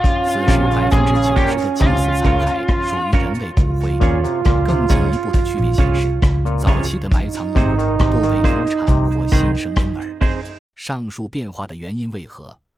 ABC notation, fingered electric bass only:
X:1
M:4/4
L:1/16
Q:1/4=68
K:Bbdor
V:1 name="Fingered electric bass" clef=bass
z2 B,,,2 B,,,2 z2 D,,2 D,, z4 z | D,,2 E,, z D,,2 D,, z2 B,,, C,,2 D,,4 | z2 A,,,2 A,,,2 z2 C,,2 C,, z4 z |]